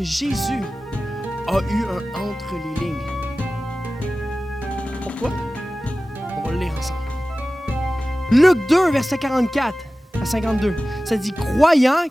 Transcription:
0.00 0.13 C2 loud
0.00 darbuka ka soft
0.25 0.32 F3 medium
0.30 0.84 C2 medium
0.30 0.59 G3 medium
0.30 0.64 G4 loud
0.30 riq medium
0.30 darbuka dum medium
0.62 0.70 G#4 medium
0.62 riq soft
0.62 darbuka tek medium
0.72 0.79 A#4 medium
0.80 0.88 G#4 medium
0.86 0.94 A#4 medium
0.92 1.44 C2 medium
0.92 1.23 G#3 medium
0.92 1.25 G#4 medium
0.92 riq medium
0.92 darbuka dum medium
1.23 1.30 A#3 medium
1.23 2.19 A#4 medium
1.23 riq soft
1.32 1.37 A#3 soft
1.38 1.43 A#3 medium
1.38 darbuka ka soft
1.44 1.51 A#3 soft
1.52 2.57 C2 loud
1.52 1.59 A#3 medium
1.52 riq medium
1.52 darbuka dum medium
1.60 1.66 A#3 soft
1.68 1.75 A#3 soft
1.68 riq soft
1.76 1.83 A#3 soft
1.85 1.91 A#3 soft
1.85 darbuka ka soft
1.93 1.99 A#3 medium
2.00 2.06 A#3 medium
2.14 2.75 C4 medium
2.14 2.78 C5 medium
2.14 riq soft
2.14 darbuka tek medium
2.30 riq soft
2.30 darbuka ka soft
2.47 darbuka ka soft
2.76 3.29 C2 loud
2.76 3.21 C#4 medium
2.76 3.35 C#5 loud
2.76 riq medium
2.76 darbuka dum medium
3.08 riq soft
3.08 darbuka tek medium
3.23 3.38 C#4 medium
3.38 4.00 A#1 medium
3.38 3.86 C4 medium
3.38 3.95 C5 medium
3.38 riq medium
3.38 darbuka dum medium
3.70 riq soft
3.70 darbuka ka soft
3.85 4.01 A#3 medium
3.85 riq soft
3.85 darbuka ka soft
3.94 4.00 A#4 medium
4.00 5.04 C2 loud
4.00 4.61 G#3 medium
4.00 4.65 G#4 medium
4.00 riq medium
4.00 darbuka dum medium
4.16 riq soft
4.16 darbuka ka soft
4.31 riq soft
4.31 darbuka ka soft
4.62 5.04 G3 medium
4.62 5.05 G4 medium
4.62 riq medium
4.62 darbuka tek medium
4.70 riq medium
4.70 darbuka ka medium
4.78 riq medium
4.78 darbuka tek medium
4.85 riq medium
4.85 darbuka ka medium
4.93 riq medium
4.93 darbuka tek medium
5.01 riq medium
5.01 darbuka ka medium
5.09 riq medium
5.09 darbuka tek medium
5.16 riq medium
5.16 darbuka ka medium
5.23 5.75 C2 medium
5.23 5.30 A#3 medium
5.23 5.55 A#4 medium
5.23 riq medium
5.23 darbuka dum medium
5.31 5.37 G#3 medium
5.38 5.55 A#3 medium
5.55 5.78 G#3 medium
5.55 5.81 G#4 medium
5.55 riq medium
5.55 darbuka tek medium
5.80 6.36 C2 medium
5.80 5.89 A#4 medium
5.85 5.97 G#4 medium
5.85 riq medium
5.85 darbuka dum medium
5.97 6.06 G4 medium
6.08 6.16 G#4 medium
6.15 6.28 G3 medium
6.15 6.23 G4 medium
6.15 riq soft
6.22 6.29 F4 medium
6.29 6.45 G3 medium
6.29 6.47 G4 medium
6.45 7.49 C2 medium
6.45 6.77 A#3 medium
6.45 6.69 A#4 medium
6.45 riq medium
6.45 darbuka dum medium
6.64 riq soft
6.69 6.76 C#5 medium
6.76 7.38 C4 medium
6.76 7.33 C5 medium
6.76 darbuka ka soft
7.07 riq soft
7.07 darbuka tek medium
7.23 riq soft
7.23 darbuka ka soft
7.29 7.37 E5 medium
7.38 7.67 C#4 medium
7.38 7.70 C#5 medium
7.68 8.20 C2 loud
7.68 9.80 C4 medium
7.68 9.81 C5 loud
7.68 riq medium
7.68 darbuka dum medium
7.99 riq soft
7.99 darbuka tek medium
8.29 8.91 A#1 medium
8.29 riq medium
8.29 darbuka dum medium
8.62 riq soft
8.77 darbuka ka soft
8.91 9.95 C2 medium
8.91 riq medium
8.91 darbuka dum medium
9.08 riq soft
9.23 darbuka ka soft
9.53 riq soft
9.53 darbuka tek medium
9.68 riq soft
9.68 darbuka ka soft
9.84 darbuka ka soft
10.14 10.67 C2 loud
10.14 10.43 A#3 medium
10.14 10.46 A#4 medium
10.14 riq medium
10.14 darbuka dum medium
10.43 10.50 G#3 medium
10.43 11.09 G#4 medium
10.43 riq soft
10.43 darbuka tek medium
10.50 10.58 G3 medium
10.58 11.35 G#3 medium
10.76 11.28 C2 medium
10.76 riq medium
10.76 darbuka dum medium
11.07 11.39 G4 medium
11.07 riq soft
11.24 darbuka ka soft
11.36 11.66 C2 medium
11.36 11.66 G#3 medium
11.36 11.66 G#4 medium
11.36 riq medium
11.36 darbuka dum medium
11.54 riq soft

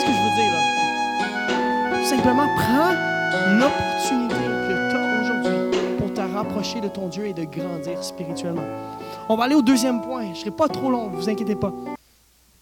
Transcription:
0.00 1.91 F#4 medium
0.00 1.24 G#5 loud
0.05 0.48 G#1 loud
0.05 2.14 G#2 medium
0.05 kick loud
0.05 closed hi-hat medium
0.05 tambourine medium
0.48 1.47 B3 medium
0.63 tambourine soft
0.77 2.15 D#4 medium
0.77 closed hi-hat medium
0.77 tambourine soft
1.19 2.15 G#3 medium
1.19 1.26 F#5 medium
1.19 tambourine loud
1.25 1.36 G#5 medium
1.35 1.54 F#5 medium
1.48 2.15 B3 medium
1.48 snare medium
1.48 closed hi-hat medium
1.48 tambourine soft
1.53 1.85 A5 loud
1.84 1.95 F#5 medium
1.91 4.04 F#4 medium
1.91 2.20 G#5 medium
1.91 tambourine soft
2.17 3.56 A1 loud
2.17 4.27 A2 medium
2.17 kick loud
2.17 closed hi-hat medium
2.17 tambourine loud
2.23 2.93 A5 loud
2.60 3.58 A3 medium
2.60 tambourine soft
2.74 tambourine soft
2.87 4.28 E4 medium
2.87 closed hi-hat medium
2.87 tambourine soft
2.92 3.65 F#5 medium
3.31 5.44 F#3 medium
3.31 tambourine loud
3.58 4.30 A3 medium
3.58 snare medium
3.58 closed hi-hat medium
3.58 tambourine soft
3.63 4.15 G#5 loud
4.02 4.28 A4 medium
4.02 tambourine soft
4.29 4.72 B1 loud
4.29 6.43 B2 medium
4.29 4.41 F#5 medium
4.29 kick medium
4.29 closed hi-hat medium
4.29 tambourine loud
4.39 4.49 G#5 medium
4.48 5.72 F#5 medium
4.75 5.73 B3 medium
5.02 6.41 D#4 medium
5.02 closed hi-hat medium
5.44 6.40 F#3 medium
5.44 tambourine loud
5.72 6.41 B3 medium
5.72 snare medium
5.72 closed hi-hat medium
6.15 6.43 F#4 medium
6.15 tambourine soft
6.43 7.81 F#1 medium
6.43 7.85 F#2 medium
6.43 6.87 A4 medium
6.88 8.54 G#4 soft
7.59 9.72 C#4 soft
7.87 8.29 F#2 soft
8.29 8.56 G#2 soft
8.56 9.95 A1 medium
8.56 10.67 A2 medium
8.56 8.99 A4 medium
9.00 10.67 A4 soft
9.72 10.67 E4 medium
10.69 11.96 B1 medium
10.69 11.96 B2 medium
10.69 11.13 F#4 medium
11.13 11.96 G4 soft
11.86 11.96 D4 medium

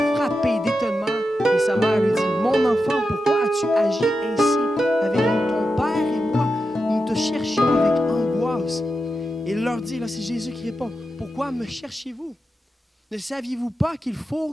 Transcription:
0.00 0.21 E2 medium
0.00 2.86 E3 medium
0.00 0.62 D4 medium
0.00 0.29 E4 medium
0.00 0.61 G#4 medium
0.00 0.66 D5 loud
0.30 0.62 E4 medium
0.66 1.32 A2 medium
0.66 1.00 C#5 medium
1.07 1.43 A4 medium
1.40 2.83 G4 medium
1.45 1.80 B4 medium
1.75 2.12 A2 medium
1.82 2.13 A4 medium
2.13 2.49 G2 medium
2.13 2.53 C#5 medium
2.50 2.86 F#2 medium
2.50 2.90 A4 medium
2.86 3.54 E2 medium
2.86 3.25 G#4 medium
3.26 3.97 G#4 medium
3.63 4.75 E4 medium
4.00 4.69 E2 medium
4.00 5.11 G#4 medium
4.00 4.40 A#4 medium
4.38 5.11 D4 medium
4.38 4.74 G#4 medium
4.77 5.11 E4 medium
4.77 5.17 B4 medium
5.14 5.86 B2 medium
5.14 7.53 F#3 medium
5.14 6.74 A3 medium
5.14 5.94 D#4 medium
5.14 6.33 A4 medium
5.14 6.72 B4 medium
5.95 7.15 D#4 medium
6.33 7.07 B2 medium
6.33 7.53 A4 medium
6.75 7.58 A3 medium
7.16 7.53 D#4 soft
7.57 11.71 E2 medium
7.57 11.68 G#4 medium
7.62 11.76 E3 medium
7.67 11.81 D4 medium
7.72 11.87 E4 medium
7.77 11.92 G#4 medium

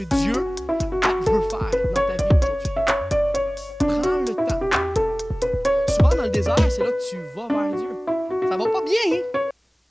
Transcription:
0.11 0.59 F#1 loud
0.11 0.29 C#4 loud
0.11 closed hi-hat medium
0.34 0.67 F#4 medium
0.34 closed hi-hat medium
0.57 0.70 C#2 loud
0.57 closed hi-hat medium
0.69 0.80 F#1 medium
0.69 0.86 E4 medium
0.80 1.25 F#1 loud
0.80 closed hi-hat medium
0.92 1.01 F#4 medium
1.03 1.21 F#4 medium
1.03 clap loud
1.03 closed hi-hat medium
1.26 1.60 F#1 loud
1.26 1.70 A4 medium
1.26 closed hi-hat medium
1.50 closed hi-hat medium
1.61 1.83 F#1 loud
1.72 1.90 B4 medium
1.72 closed hi-hat medium
1.84 2.18 F#1 loud
1.96 2.13 C#5 loud
1.96 closed hi-hat medium
2.19 2.63 F#1 loud
2.19 2.36 D5 medium
2.19 closed hi-hat medium
2.30 kick loud
2.42 2.74 C#5 medium
2.42 closed hi-hat medium
2.65 3.01 F#1 loud
2.65 closed hi-hat medium
2.76 2.85 E5 medium
2.88 3.06 C#5 medium
2.88 clap loud
2.88 closed hi-hat medium
3.00 3.11 F#2 loud
3.11 3.59 F#1 loud
3.11 3.29 D5 medium
3.11 closed hi-hat medium
3.34 3.78 C#5 medium
3.34 closed hi-hat medium
3.57 3.79 G1 loud
3.57 open hi-hat medium
3.80 4.25 E1 loud
3.80 3.98 D4 medium
3.80 closed hi-hat medium
4.04 4.36 F#4 medium
4.04 closed hi-hat medium
4.27 closed hi-hat medium
4.38 4.56 E4 medium
4.50 4.74 E1 loud
4.50 closed hi-hat medium
4.61 4.70 G4 medium
4.73 4.95 E2 loud
4.73 4.90 G4 medium
4.73 clap loud
4.73 closed hi-hat medium
4.96 5.29 E1 loud
4.96 5.39 A4 medium
4.96 closed hi-hat medium
5.19 closed hi-hat medium
5.30 5.53 E1 loud
5.42 5.60 B4 medium
5.42 closed hi-hat medium
5.54 5.87 D1 loud
5.65 5.83 C#5 loud
5.65 closed hi-hat medium
5.88 6.24 E1 loud
5.88 6.06 D5 medium
5.88 closed hi-hat medium
6.00 kick loud
6.11 6.44 B4 medium
6.11 closed hi-hat medium
6.23 6.34 E2 loud
6.34 6.56 E2 loud
6.34 closed hi-hat medium
6.46 6.55 D5 medium
6.57 6.75 B4 medium
6.57 kick loud
6.57 snare loud
6.80 7.46 B4 medium
7.50 7.67 D4 loud
7.73 8.05 F#4 medium
8.07 8.25 E4 medium
8.30 8.39 F#4 medium
8.42 8.60 F#4 medium
8.65 9.08 A4 medium
9.11 9.29 B4 medium
9.34 9.51 C#5 loud

